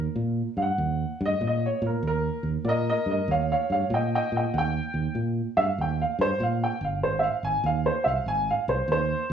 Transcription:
0.16 fingered electric bass A#2
0.57 fingered electric bass G2, upright piano F5
0.62 upright piano F#5
0.78 fingered electric bass D#2
1.21 fingered electric bass G2
1.25 upright piano D#5
1.41 fingered electric bass A#2
1.47 upright piano D#5
1.66 upright piano C#5
1.82 fingered electric bass A#2
1.87 upright piano A#4
2.03 fingered electric bass D#2
2.07 upright piano A#4
2.43 fingered electric bass D#2
2.64 fingered electric bass A#2, upright piano A#4 D5
2.69 upright piano D#5
2.90 upright piano A#4 D#5
3.06 fingered electric bass G2, upright piano A#4
3.11 upright piano D#5
3.28 fingered electric bass D#2, upright piano C#5 F5
3.52 upright piano C#5 F5
3.70 fingered electric bass G2, upright piano C#5 F5
3.90 fingered electric bass A#2, upright piano D#5
3.94 upright piano G5
4.15 upright piano D#5 G5
4.32 fingered electric bass A#2, upright piano D#5
4.37 upright piano G5
4.54 fingered electric bass D#2, upright piano F#5
4.58 upright piano G5
4.94 fingered electric bass D#2
5.15 fingered electric bass A#2
5.57 fingered electric bass G2, upright piano E5
5.61 upright piano F5
5.78 fingered electric bass D#2, upright piano G5
6.02 upright piano F5
6.19 fingered electric bass G2, upright piano C5
6.40 fingered electric bass A#2, upright piano F5
6.64 upright piano G5
6.81 fingered electric bass G1, upright piano F5
7.02 fingered electric bass G#1, upright piano C5
7.19 upright piano E5 F5
7.43 fingered electric bass G#1, upright piano G#5
7.64 fingered electric bass D#2, upright piano F5
7.86 upright piano C5
8.04 fingered electric bass C2, upright piano E5 F5
8.26 fingered electric bass G#1, upright piano G#5
8.50 upright piano F5
8.68 fingered electric bass C2, upright piano C5
8.88 fingered electric bass D#2, upright piano C5

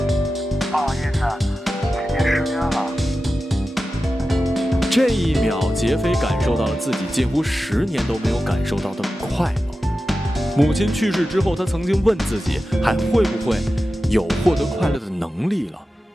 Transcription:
Already playing: fingered electric bass G1, tine electric piano B3 F4 G4 D5
0.09 kick, closed hi-hat, tambourine
0.25 closed hi-hat
0.35 closed hi-hat, tambourine
0.51 fingered electric bass G1, closed hi-hat
0.61 snare, clap, closed hi-hat, tambourine
0.78 closed hi-hat
0.88 fingered electric bass F1, open hi-hat, tambourine
1.03 kick, closed hi-hat
1.14 fingered electric bass G1, kick, closed hi-hat, tambourine
1.30 closed hi-hat
1.40 fingered electric bass G2, kick, closed hi-hat, tambourine
1.56 closed hi-hat
1.66 tine electric piano B4 G5, muted fingered electric bass stroke, snare, clap, closed hi-hat, tambourine
1.82 fingered electric bass G1, tine electric piano A4 F5, kick, closed hi-hat
1.93 tine electric piano F4 D5, closed hi-hat
2.09 fingered electric bass F#1, tine electric piano D4 B4, closed hi-hat
2.18 fingered electric bass G1, tine electric piano C4 E4 A#4 D5, kick, closed hi-hat, tambourine
2.35 closed hi-hat
2.46 closed hi-hat, tambourine
2.61 fingered electric bass E1, closed hi-hat
2.72 snare, clap, closed hi-hat, tambourine
2.88 closed hi-hat
2.98 fingered electric bass G1, kick, open hi-hat, tambourine
3.14 closed hi-hat
3.24 fingered electric bass G1, kick, closed hi-hat, tambourine
3.41 closed hi-hat
3.51 fingered electric bass G2, kick, closed hi-hat, tambourine
3.67 closed hi-hat
3.77 muted fingered electric bass stroke, snare, clap, closed hi-hat, tambourine
3.93 fingered electric bass A1, closed hi-hat
4.03 tine electric piano C4 E4 A#4 E5, kick, closed hi-hat
4.20 fingered electric bass E1, closed hi-hat
4.29 fingered electric bass F1, tine electric piano C4 F4 A4 E5, kick, closed hi-hat, tambourine
4.46 closed hi-hat
4.56 snare, closed hi-hat, tambourine
4.72 fingered electric bass E1, kick, closed hi-hat
4.82 snare, clap, closed hi-hat, tambourine
4.98 closed hi-hat
5.08 fingered electric bass F1, open hi-hat, tambourine
5.24 kick, closed hi-hat
5.34 fingered electric bass A1, tine electric piano D4 G4 A4 E5, kick, closed hi-hat, tambourine
5.51 closed hi-hat
5.61 fingered electric bass A2, kick, closed hi-hat, tambourine
5.77 fingered electric bass A1, closed hi-hat
5.87 fingered electric bass A2, kick, closed hi-hat
6.03 fingered electric bass A1, tine electric piano E5 C6, closed hi-hat
6.14 tine electric piano G5, kick, open hi-hat
6.30 fingered electric bass C#2, tine electric piano C5 A5, kick, closed hi-hat
6.40 fingered electric bass D2, tine electric piano C4 E4 F4 D5, kick, closed hi-hat
6.56 closed hi-hat
6.66 snare, closed hi-hat
6.82 closed hi-hat
6.93 snare, clap, closed hi-hat
7.09 muted fingered electric bass stroke, closed hi-hat
7.19 fingered electric bass C2, kick, closed hi-hat
7.35 closed hi-hat
7.46 kick, closed hi-hat
7.62 muted fingered electric bass stroke, closed hi-hat
7.72 fingered electric bass A1, kick, closed hi-hat
7.88 closed hi-hat
7.98 fingered electric bass C2, snare, clap, closed hi-hat
8.14 closed hi-hat
8.24 fingered electric bass G1, tine electric piano B3 F4 G4 D5, kick, open hi-hat
8.41 closed hi-hat
8.51 kick, closed hi-hat
8.67 closed hi-hat
8.78 snare, closed hi-hat
8.93 closed hi-hat
9.04 snare, clap, closed hi-hat
9.20 muted fingered electric bass stroke, closed hi-hat
9.30 fingered electric bass B1, closed hi-hat
9.46 kick, closed hi-hat
9.56 kick, closed hi-hat
9.73 muted fingered electric bass stroke, closed hi-hat
9.83 fingered electric bass A1, tine electric piano A5, kick, closed hi-hat
9.98 closed hi-hat
10.09 fingered electric bass G1, tine electric piano G5, snare, clap, closed hi-hat
10.25 kick, closed hi-hat
10.35 fingered electric bass F#1, tine electric piano B3 F4 G4 D5 F5, open hi-hat
10.51 closed hi-hat
10.61 fingered electric bass G1, tine electric piano A#3 D4 E4 A#4, kick, closed hi-hat
10.69 tine electric piano C5
10.77 closed hi-hat
10.88 snare, closed hi-hat
11.04 closed hi-hat
11.14 snare, clap, closed hi-hat
11.30 muted fingered electric bass stroke, closed hi-hat
11.40 fingered electric bass G1, kick, closed hi-hat
11.56 closed hi-hat
11.67 kick, closed hi-hat
11.83 muted fingered electric bass stroke, closed hi-hat
11.93 fingered electric bass E1, kick, closed hi-hat
12.09 closed hi-hat
12.19 fingered electric bass G1, snare, clap, closed hi-hat
12.36 closed hi-hat
12.46 fingered electric bass E1, kick, open hi-hat
12.62 closed hi-hat
12.72 fingered electric bass F1, tine electric piano A3 E4 F4 C5, kick, closed hi-hat
12.89 closed hi-hat
12.99 snare, closed hi-hat
13.14 kick, closed hi-hat
13.25 snare, clap, closed hi-hat
13.41 muted fingered electric bass stroke, closed hi-hat
13.51 fingered electric bass E1, open hi-hat
13.67 kick, closed hi-hat
13.78 kick, closed hi-hat
13.93 muted fingered electric bass stroke, closed hi-hat
14.04 fingered electric bass E1, kick, closed hi-hat
14.19 closed hi-hat
14.30 fingered electric bass F1, tine electric piano F4 D5, snare, clap, closed hi-hat
14.46 tine electric piano G4 E5, kick, closed hi-hat
14.56 fingered electric bass C#2, open hi-hat
14.72 tine electric piano A4 F5, closed hi-hat
14.81 fingered electric bass D2, tine electric piano F3 D4 E4 C5, kick, closed hi-hat

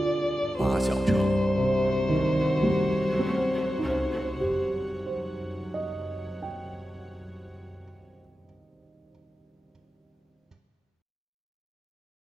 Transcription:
Already playing: grand piano G2 D3 G3 F4 B4, violin D5
0.59 grand piano C2, violin C5
1.08 grand piano G2
1.57 grand piano C3
2.09 grand piano D#3
2.63 grand piano G3
3.19 grand piano C4
3.79 grand piano D#4
4.40 grand piano G4
5.06 grand piano C5
5.74 grand piano D#5
6.42 grand piano G5

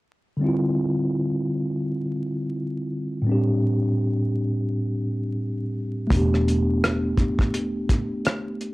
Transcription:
0.37 tine electric piano D3 G3
0.41 tine electric piano C4 E4
0.46 tine electric piano F4
3.22 tine electric piano A2 G3
3.27 tine electric piano C4 D4
3.32 tine electric piano G4
6.07 fingered electric bass E1, tine electric piano A3 B3, kick
6.12 tine electric piano D4, closed hi-hat
6.17 tine electric piano G4
6.34 cross-stick
6.48 closed hi-hat
6.84 cross-stick, closed hi-hat
7.17 kick, closed hi-hat
7.39 kick, cross-stick
7.54 closed hi-hat
7.89 kick, closed hi-hat
8.25 cross-stick, closed hi-hat
8.61 closed hi-hat

